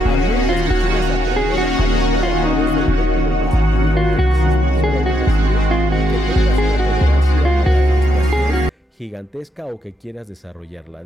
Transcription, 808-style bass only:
X:1
M:4/4
L:1/8
Q:1/4=138
K:Ebdor
V:1 name="808-style bass" clef=bass
E,,,3 E,,,4- E,,, | E,,,4- E,,, E,,,3 | A,,,3 C,,4- C,, | A,,,4- A,,, A,,,3 |
D,,3 D,,4- D,, |]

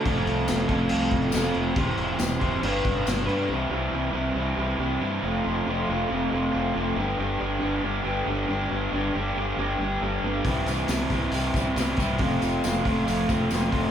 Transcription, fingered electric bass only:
X:1
M:4/4
L:1/8
Q:1/4=138
K:C
V:1 name="Fingered electric bass" clef=bass
F,,, C,, F,,, F,,, C,, F,,, F,,, F,,, | E,,, E,,, E,,, E,,, G,,, G,,, G,,, G,, | C,, C,, C,, C,, C,, C,, C,, G,, | F,,, F,,, F,,, F,,, F,,, F,,, F,,, F,,, |
G,,, G,,, G,,, G,,, G,,, G,,, G,,, G,,, | G,,, G,,, G,,, G,,, G,,, G,,, G,,, G,,, | C,, C,, C,, C,, C,, C,, C,, C,, | F,,, F,,, F,,, F,,, F,,, F,,, F,,, F,,, |]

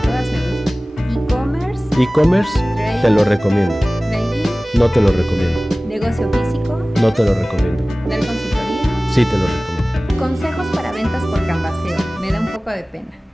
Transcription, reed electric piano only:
X:1
M:4/4
L:1/16
Q:"Swing 16ths" 1/4=96
K:Em
V:1 name="Reed electric piano"
[D^DFA]2 z [=D^DFA]3 z [=D^DFA]6 z3 | [CEGB]2 z [CEGB]3 z [CEGB]6 z3 | [DFGB]2 z [DFGB]3 z [DFGB] [CEGB]6 z2 | [D^DFA]2 z [=D^DFA]3 z [=D^DFA]6 z3 |
[B,DFG]2 z [B,DFG]3 z [B,DFG]6 z3 |]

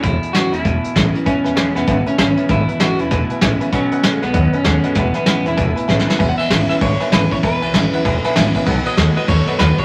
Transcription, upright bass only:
X:1
M:4/4
L:1/8
Q:"Swing" 1/4=194
K:E
V:1 name="Upright bass" clef=bass
E,,, z G,,, E,,, E,,, z A,,, z | E,,, E,,, E,,, E,,, G,,, z G,,, z | G,,, z G,,, E,,, E,,, z A,,, z | B,,, B,,, B,,, B,,, D,, z D,, z |
E,,, z G,,, E,,, E,,, z A,,, z | E,,, z G,,, z G,,, z G,,, z | E,,, B,,, G,,, z E,,, z G,,, z | B,,, z D,, z D,, z D,, z |]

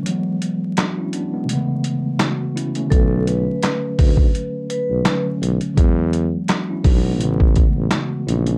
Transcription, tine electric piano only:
X:1
M:4/4
L:1/16
Q:"Swing 16ths" 1/4=84
K:Bdor
V:1 name="Tine electric piano"
z4 [DF] [CE] [B,D] [G,B,]2 z3 F2 [CE] [A,C]- | [A,C] z12 z3 | z4 [DF] [CE] [B,D] [G,B,]2 z3 F2 [CE] [A,C] |]
V:2 name="Tine electric piano" clef=bass
[E,F,G,B,]8 [=C,^C,E,A,B,]8 | [D,F,A,C]12 [D,F,A,C]4 | [E,F,G,B,]8 [=C,^C,E,A,B,]8 |]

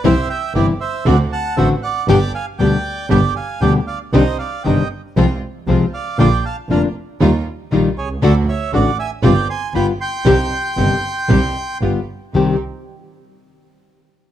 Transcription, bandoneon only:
X:1
M:4/4
L:1/8
Q:1/4=118
K:Cm
V:1 name="Bandoneon"
[c=e] [eg] [Gd] [ce] [d^f] [f=a] [ce] [df] | [dg] [fa] [dg]2 [dg] [fa] [dg] [df] | [ce] [df] [eg] z4 [df] | [dg] [f=a] [fb] z4 [_A_d] |
[=Ad] [_d=e] [=d^f] [e_a] [dg] [ac'] [g=b] [gc']- | [gc']6 z2 | z8 |]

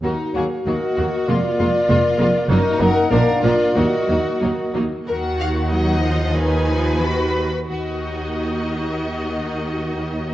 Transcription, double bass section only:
X:1
M:2/4
L:1/8
Q:1/4=93
K:Ebm
V:1 name="Double bass section" clef=bass
E,, E,, E,, E,, | F,,, F,,, F,,, F,,, | G,,, G,,, B,,, B,,, | E,, E,, E,, E,, |
E,,4- | E,,3 z | E,,4- | E,,4 |]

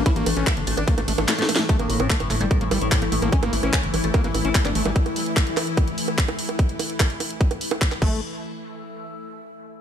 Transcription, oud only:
X:1
M:4/4
L:1/16
Q:1/4=147
K:none
V:1 name="Oud" clef=bass
E A, A, A, E A, A, D A, A, z A, A, A, A, A, | A, A,, A,, A,, A, A,, A,, G, A,, A,, z A,, A,, A, A,, A,, | ^C E, E, E, C E, E, A, E, E, z E, E, D E, E, | z16 |
z16 | z16 |]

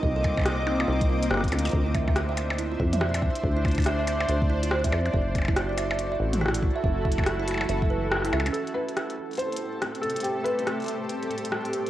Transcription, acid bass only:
X:1
M:4/4
L:1/8
Q:"Swing 16ths" 1/4=141
K:Ador
V:1 name="Acid bass" clef=bass
C,,4 C,,2 G,,, D,, | D,,4- D,, =F,,2 z | D,,4 D,,3 =F,, | F,,,4- F,,, A,,,2 z |
F,,,4 F,,,3 ^C,, | z8 | z8 |]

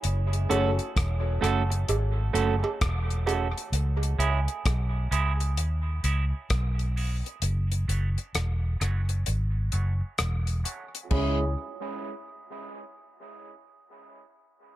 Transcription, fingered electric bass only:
X:1
M:4/4
L:1/16
Q:"Swing 16ths" 1/4=65
K:C#m
V:1 name="Fingered electric bass" clef=bass
F,,,2 F,,, z E,,,2 F,,,2 G,,,2 F,,, z E,,,3 z | C,,2 C,, z B,,,2 C,,2 D,,2 C,, z B,,,3 z | F,,,2 F,,, z E,,,2 F,,,2 G,,,2 F,,, z E,,,2 z2 | C,,2 z12 z2 |]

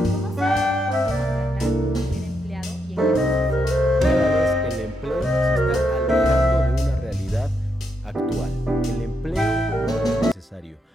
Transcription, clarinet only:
X:1
M:4/4
L:1/8
Q:"Swing" 1/4=116
K:Cmix
V:1 name="Clarinet"
z g2 e d2 z2 | z3 c _e B c e- | _e2 z c ^d B c =e- | e2 z6 |
z4 g B _d e |]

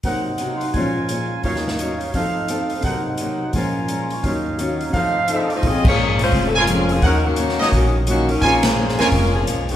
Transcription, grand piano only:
X:1
M:4/4
L:1/16
Q:"Swing" 1/4=172
K:Bbm
V:1 name="Grand piano"
z4 (3g2 f2 e2- e z3 d2 f2- | f z3 e2 f3 z3 (3=a2 f2 e2- | e z12 z3 | z4 e f g b z4 e f =a c' |
z16 | z16 | z16 |]
V:2 name="Grand piano"
[C,G,B,Ec]8 [B,,F,A,Dc]8 | [E,,E,G,Fd]8 [F,,F,=A,Ec]8 | [C,G,B,Ec]8 [B,,F,A,Dc]8 | [E,,E,G,Fd]8 [F,,F,=A,E]8 |
z12 [F,B,CDA]4 | z12 [G,B,DEF]4 | [A,B,CDF]2 z4 [A,B,CDF]2 z8 |]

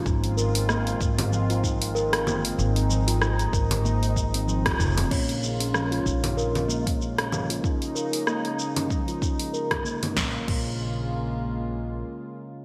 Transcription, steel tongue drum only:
X:1
M:4/4
L:1/16
Q:"Swing 16ths" 1/4=95
K:Bbm
V:1 name="Steel tongue drum"
E z B z B, z2 C F, F E z B z B, z | z C F, F E z B z B, z2 C F, F E z | B, z2 D F, F E z B z B, z2 D F, F | E z B z B, z2 D F, F E z B z B, z |
B, z B, z12 z |]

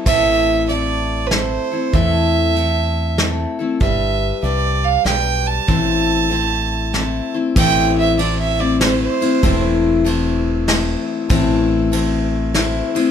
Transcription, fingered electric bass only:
X:1
M:3/4
L:1/8
Q:"Swing" 1/4=96
K:Am
V:1 name="Fingered electric bass" clef=bass
A,,,6 | E,,6 | G,,,2 C,,2 B,,,2 | A,,,6 |
A,,,6 | E,,,6 | A,,,6 |]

